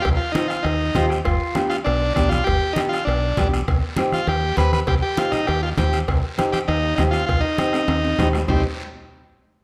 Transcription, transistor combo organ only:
X:1
M:4/4
L:1/16
Q:1/4=199
K:Cm
V:1 name="Transistor combo organ"
G2 F2 E2 F2 E6 z2 | z6 F2 D4 D2 F2 | G4 E2 F2 D6 z2 | z6 F2 G4 =B2 B2 |
G2 G2 F2 E2 G2 F2 G3 z | z6 G2 E4 E2 F2 | F2 E12 z2 | C2 z12 z2 |]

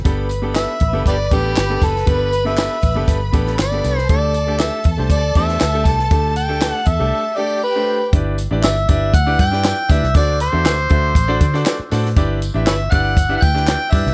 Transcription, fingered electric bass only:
X:1
M:4/4
L:1/16
Q:1/4=119
K:G
V:1 name="Fingered electric bass" clef=bass
G,,,4- G,,, z A,,, F,,, G,,,2 A,,,2 G,,,2 F,,,2 | G,,,4- G,,, z A,,, F,,, G,,,2 A,,,2 G,,,2 C,,2 | D,,4- D,, z E,, C,, D,,2 E,,2 D,,2 C,,2 | D,,4- D,, z E,, C,, z8 |
G,,,3 A,,, G,,,2 G,,,2 D,,2 G,,3 z D,, C,, | D,,3 E,, D,,2 D,,2 A,,,2 D,2 z2 A,,2 | G,,,3 A,,, z2 G,,,4 D,,3 z G,, C,, |]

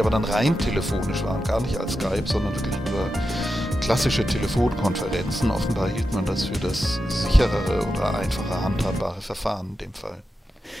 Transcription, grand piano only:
X:1
M:4/4
L:1/16
Q:1/4=106
K:Bbdor
V:1 name="Grand piano"
z16 | =d4 d2 f2 e4 d3 z | z16 | d4 e2 f2 d6 z2 |]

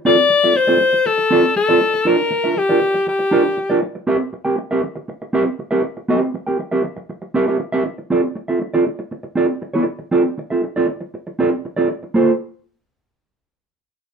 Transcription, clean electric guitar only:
X:1
M:4/4
L:1/16
Q:1/4=119
K:Cmix
V:1 name="Clean electric guitar"
[CFAd] z2 [CFAe] z [CFAd] z4 [CFAd] z2 [CFAd] z2 | [DFBd] z2 [DFBe] z [DFBd] z4 [DFBd] z2 [DFBd] z2 | [CGBe] z2 [CGBg] z [CGBe] z4 [CGBe] z2 [CGBe] z2 | [CGBe]2 z [CGBg] z [CGBe] z4 [CGBe] [CGBe] z [CGBe] z2 |
[CFAd] z2 [CFAe] z [CFAd] z4 [CFAd] z2 [CFAd]2 z | [CFAd] z2 [CFAe] z [CFAd] z4 [CFAd] z2 [CFAd] z2 | [B,FAc] z12 z3 |]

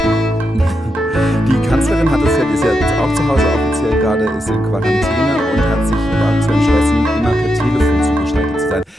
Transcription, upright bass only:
X:1
M:12/8
L:1/8
Q:3/8=108
K:D
V:1 name="Upright bass" clef=bass
A,,,3 E,,3 A,,,3 A,,,3 | D,,3 A,,,3 D,,3 D,,3 | A,,,3 E,,3 A,,,3 A,,,3 | D,,3 A,,,3 D,,3 D,,3 |]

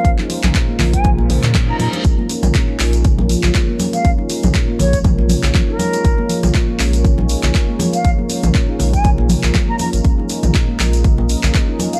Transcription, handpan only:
X:1
M:4/4
L:1/16
Q:"Swing 16ths" 1/4=120
K:Bbm
V:1 name="Handpan"
D E z3 B, F, z2 B, D z D E z2 | z B, D z D E z3 B, F, z2 B, D z | D E z3 B, F, z2 B, D z D E z2 | z B, F, z2 B, D z D E z3 B, F, z |
z B, D z D E z3 B, F, z2 B, D z | D E z3 B, F, z2 B, D z D E z2 |]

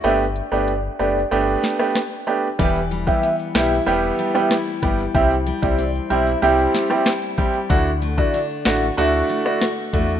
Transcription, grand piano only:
X:1
M:4/4
L:1/16
Q:1/4=94
K:Em
V:1 name="Grand piano"
[A,B,DG] z2 [A,B,DG] z2 [A,B,DG] z [A,B,DG]3 [A,B,DG] z2 [A,B,DG] z | [G,B,EG] z2 [G,B,EG] z2 [G,B,EG] z [G,B,EG]3 [G,B,EG] z2 [G,B,EG] z | [G,CEG] z2 [G,CEG] z2 [G,CEG] z [G,CEG]3 [G,CEG] z2 [G,CEG] z | [A,DEF] z2 [A,DEF] z2 [A,DEF] z [A,DEF]3 [A,DEF] z2 [A,DEF] z |]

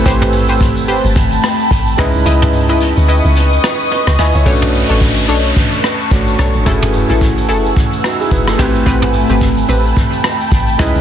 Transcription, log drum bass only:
X:1
M:4/4
L:1/16
Q:"Swing 16ths" 1/4=109
K:A
V:1 name="Log drum bass" clef=bass
A,,,4- A,,, =G,,,2 G,,,3 z2 A,,,2 C,, C,, | C,,4- C,, D,,2 C,,3 z3 C,, D,, C,, | B,,,3 A,,,3 B,,,2 z4 A,,,2 B,,, A,,, | F,,,3 A,,,3 F,,,2 z4 F,,,2 A,,,2 |
A,,,3 =G,,,3 A,,,2 z4 A,,,2 C,, B,,, |]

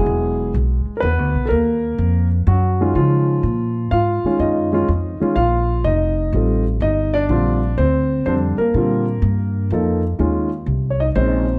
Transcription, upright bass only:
X:1
M:3/4
L:1/8
Q:"Swing" 1/4=124
K:Eblyd
V:1 name="Upright bass" clef=bass
=E,,,2 =B,,, z (3=E,, D,, B,,, | E,,2 F,,2 _G,,2 | _D,2 B,,2 _A,, z | _G,,2 F,, z B,,,2 |
F,,,2 A,,,2 G,,,2 | B,,,2 D,,2 F,, z | B,,2 G,,2 F,,2 | E,,2 C,,2 B,,,2 |]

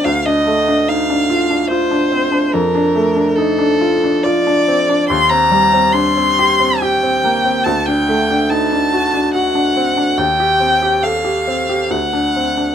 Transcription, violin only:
X:1
M:3/4
L:1/16
Q:1/4=71
K:Dphr
V:1 name="Violin"
f e3 f4 c4 | B4 A4 d4 | c' b3 c'4 g4 | a g3 a4 ^f4 |
g4 f4 ^f4 |]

